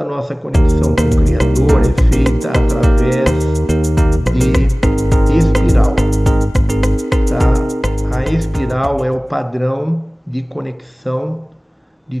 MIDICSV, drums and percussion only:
0, 0, Header, 1, 2, 480
1, 0, Start_track
1, 0, Key_signature, -3, "major"
1, 0, Tempo, 571429
1, 459, Time_signature, 4, 2, 24, 8
1, 9908, End_track
2, 0, Start_track
2, 0, Title_t, "Drums"
2, 458, Note_on_c, 9, 82, 60
2, 459, Note_on_c, 9, 36, 109
2, 542, Note_off_c, 9, 82, 0
2, 543, Note_off_c, 9, 36, 0
2, 580, Note_on_c, 9, 82, 47
2, 664, Note_off_c, 9, 82, 0
2, 700, Note_on_c, 9, 82, 56
2, 784, Note_off_c, 9, 82, 0
2, 820, Note_on_c, 9, 37, 113
2, 826, Note_on_c, 9, 82, 88
2, 904, Note_off_c, 9, 37, 0
2, 910, Note_off_c, 9, 82, 0
2, 938, Note_on_c, 9, 36, 91
2, 938, Note_on_c, 9, 82, 76
2, 1022, Note_off_c, 9, 36, 0
2, 1022, Note_off_c, 9, 82, 0
2, 1061, Note_on_c, 9, 82, 48
2, 1145, Note_off_c, 9, 82, 0
2, 1178, Note_on_c, 9, 37, 92
2, 1181, Note_on_c, 9, 82, 55
2, 1262, Note_off_c, 9, 37, 0
2, 1265, Note_off_c, 9, 82, 0
2, 1307, Note_on_c, 9, 82, 91
2, 1391, Note_off_c, 9, 82, 0
2, 1418, Note_on_c, 9, 36, 89
2, 1421, Note_on_c, 9, 82, 75
2, 1502, Note_off_c, 9, 36, 0
2, 1505, Note_off_c, 9, 82, 0
2, 1543, Note_on_c, 9, 82, 48
2, 1627, Note_off_c, 9, 82, 0
2, 1660, Note_on_c, 9, 82, 49
2, 1662, Note_on_c, 9, 36, 93
2, 1666, Note_on_c, 9, 37, 87
2, 1744, Note_off_c, 9, 82, 0
2, 1746, Note_off_c, 9, 36, 0
2, 1750, Note_off_c, 9, 37, 0
2, 1784, Note_on_c, 9, 82, 101
2, 1868, Note_off_c, 9, 82, 0
2, 1899, Note_on_c, 9, 37, 97
2, 1900, Note_on_c, 9, 82, 68
2, 1983, Note_off_c, 9, 37, 0
2, 1984, Note_off_c, 9, 82, 0
2, 2025, Note_on_c, 9, 82, 50
2, 2109, Note_off_c, 9, 82, 0
2, 2138, Note_on_c, 9, 37, 107
2, 2139, Note_on_c, 9, 82, 56
2, 2140, Note_on_c, 9, 36, 86
2, 2222, Note_off_c, 9, 37, 0
2, 2223, Note_off_c, 9, 82, 0
2, 2224, Note_off_c, 9, 36, 0
2, 2264, Note_on_c, 9, 82, 90
2, 2348, Note_off_c, 9, 82, 0
2, 2378, Note_on_c, 9, 82, 57
2, 2379, Note_on_c, 9, 36, 112
2, 2462, Note_off_c, 9, 82, 0
2, 2463, Note_off_c, 9, 36, 0
2, 2501, Note_on_c, 9, 82, 44
2, 2585, Note_off_c, 9, 82, 0
2, 2621, Note_on_c, 9, 82, 56
2, 2705, Note_off_c, 9, 82, 0
2, 2741, Note_on_c, 9, 37, 117
2, 2746, Note_on_c, 9, 82, 84
2, 2825, Note_off_c, 9, 37, 0
2, 2830, Note_off_c, 9, 82, 0
2, 2860, Note_on_c, 9, 82, 73
2, 2944, Note_off_c, 9, 82, 0
2, 2983, Note_on_c, 9, 82, 51
2, 3067, Note_off_c, 9, 82, 0
2, 3103, Note_on_c, 9, 82, 57
2, 3187, Note_off_c, 9, 82, 0
2, 3226, Note_on_c, 9, 82, 85
2, 3310, Note_off_c, 9, 82, 0
2, 3339, Note_on_c, 9, 36, 89
2, 3340, Note_on_c, 9, 82, 75
2, 3423, Note_off_c, 9, 36, 0
2, 3424, Note_off_c, 9, 82, 0
2, 3462, Note_on_c, 9, 82, 48
2, 3546, Note_off_c, 9, 82, 0
2, 3580, Note_on_c, 9, 82, 51
2, 3585, Note_on_c, 9, 37, 91
2, 3664, Note_off_c, 9, 82, 0
2, 3669, Note_off_c, 9, 37, 0
2, 3703, Note_on_c, 9, 82, 102
2, 3787, Note_off_c, 9, 82, 0
2, 3818, Note_on_c, 9, 36, 106
2, 3818, Note_on_c, 9, 37, 97
2, 3820, Note_on_c, 9, 82, 70
2, 3902, Note_off_c, 9, 36, 0
2, 3902, Note_off_c, 9, 37, 0
2, 3904, Note_off_c, 9, 82, 0
2, 3944, Note_on_c, 9, 82, 52
2, 4028, Note_off_c, 9, 82, 0
2, 4058, Note_on_c, 9, 37, 104
2, 4059, Note_on_c, 9, 82, 54
2, 4060, Note_on_c, 9, 36, 86
2, 4142, Note_off_c, 9, 37, 0
2, 4143, Note_off_c, 9, 82, 0
2, 4144, Note_off_c, 9, 36, 0
2, 4184, Note_on_c, 9, 82, 88
2, 4268, Note_off_c, 9, 82, 0
2, 4299, Note_on_c, 9, 36, 113
2, 4299, Note_on_c, 9, 82, 59
2, 4383, Note_off_c, 9, 36, 0
2, 4383, Note_off_c, 9, 82, 0
2, 4420, Note_on_c, 9, 82, 45
2, 4504, Note_off_c, 9, 82, 0
2, 4541, Note_on_c, 9, 82, 56
2, 4625, Note_off_c, 9, 82, 0
2, 4662, Note_on_c, 9, 37, 116
2, 4667, Note_on_c, 9, 82, 84
2, 4746, Note_off_c, 9, 37, 0
2, 4751, Note_off_c, 9, 82, 0
2, 4779, Note_on_c, 9, 36, 89
2, 4781, Note_on_c, 9, 82, 77
2, 4863, Note_off_c, 9, 36, 0
2, 4865, Note_off_c, 9, 82, 0
2, 4904, Note_on_c, 9, 82, 48
2, 4988, Note_off_c, 9, 82, 0
2, 5020, Note_on_c, 9, 37, 92
2, 5024, Note_on_c, 9, 82, 57
2, 5104, Note_off_c, 9, 37, 0
2, 5108, Note_off_c, 9, 82, 0
2, 5147, Note_on_c, 9, 82, 85
2, 5231, Note_off_c, 9, 82, 0
2, 5259, Note_on_c, 9, 36, 90
2, 5261, Note_on_c, 9, 82, 71
2, 5343, Note_off_c, 9, 36, 0
2, 5345, Note_off_c, 9, 82, 0
2, 5384, Note_on_c, 9, 82, 48
2, 5468, Note_off_c, 9, 82, 0
2, 5501, Note_on_c, 9, 82, 49
2, 5502, Note_on_c, 9, 36, 94
2, 5507, Note_on_c, 9, 37, 86
2, 5585, Note_off_c, 9, 82, 0
2, 5586, Note_off_c, 9, 36, 0
2, 5591, Note_off_c, 9, 37, 0
2, 5626, Note_on_c, 9, 82, 102
2, 5710, Note_off_c, 9, 82, 0
2, 5740, Note_on_c, 9, 37, 98
2, 5741, Note_on_c, 9, 82, 70
2, 5824, Note_off_c, 9, 37, 0
2, 5825, Note_off_c, 9, 82, 0
2, 5867, Note_on_c, 9, 82, 50
2, 5951, Note_off_c, 9, 82, 0
2, 5981, Note_on_c, 9, 36, 86
2, 5981, Note_on_c, 9, 37, 104
2, 5982, Note_on_c, 9, 82, 55
2, 6065, Note_off_c, 9, 36, 0
2, 6065, Note_off_c, 9, 37, 0
2, 6066, Note_off_c, 9, 82, 0
2, 6108, Note_on_c, 9, 82, 91
2, 6192, Note_off_c, 9, 82, 0
2, 6220, Note_on_c, 9, 36, 112
2, 6221, Note_on_c, 9, 82, 58
2, 6304, Note_off_c, 9, 36, 0
2, 6305, Note_off_c, 9, 82, 0
2, 6343, Note_on_c, 9, 82, 49
2, 6427, Note_off_c, 9, 82, 0
2, 6464, Note_on_c, 9, 82, 54
2, 6548, Note_off_c, 9, 82, 0
2, 6583, Note_on_c, 9, 37, 111
2, 6589, Note_on_c, 9, 82, 86
2, 6667, Note_off_c, 9, 37, 0
2, 6673, Note_off_c, 9, 82, 0
2, 6702, Note_on_c, 9, 82, 76
2, 6786, Note_off_c, 9, 82, 0
2, 6825, Note_on_c, 9, 82, 51
2, 6909, Note_off_c, 9, 82, 0
2, 6941, Note_on_c, 9, 37, 93
2, 6945, Note_on_c, 9, 82, 57
2, 7025, Note_off_c, 9, 37, 0
2, 7029, Note_off_c, 9, 82, 0
2, 7069, Note_on_c, 9, 82, 88
2, 7153, Note_off_c, 9, 82, 0
2, 7180, Note_on_c, 9, 36, 83
2, 7182, Note_on_c, 9, 82, 72
2, 7264, Note_off_c, 9, 36, 0
2, 7266, Note_off_c, 9, 82, 0
2, 7305, Note_on_c, 9, 82, 47
2, 7389, Note_off_c, 9, 82, 0
2, 7423, Note_on_c, 9, 36, 97
2, 7423, Note_on_c, 9, 82, 48
2, 7429, Note_on_c, 9, 37, 88
2, 7507, Note_off_c, 9, 36, 0
2, 7507, Note_off_c, 9, 82, 0
2, 7513, Note_off_c, 9, 37, 0
2, 7546, Note_on_c, 9, 82, 103
2, 7630, Note_off_c, 9, 82, 0
2, 7659, Note_on_c, 9, 36, 104
2, 7661, Note_on_c, 9, 48, 54
2, 7662, Note_on_c, 9, 82, 68
2, 7743, Note_off_c, 9, 36, 0
2, 7745, Note_off_c, 9, 48, 0
2, 7746, Note_off_c, 9, 82, 0
2, 7785, Note_on_c, 9, 47, 60
2, 7786, Note_on_c, 9, 82, 52
2, 7869, Note_off_c, 9, 47, 0
2, 7870, Note_off_c, 9, 82, 0
2, 7900, Note_on_c, 9, 45, 86
2, 7900, Note_on_c, 9, 82, 58
2, 7984, Note_off_c, 9, 45, 0
2, 7984, Note_off_c, 9, 82, 0
2, 8024, Note_on_c, 9, 43, 83
2, 8025, Note_on_c, 9, 82, 95
2, 8108, Note_off_c, 9, 43, 0
2, 8109, Note_off_c, 9, 82, 0
2, 9908, End_track
0, 0, End_of_file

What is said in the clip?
a nossa conexão com o Criador é feita através de espiral. Tá? A espiral é o padrão de conexão de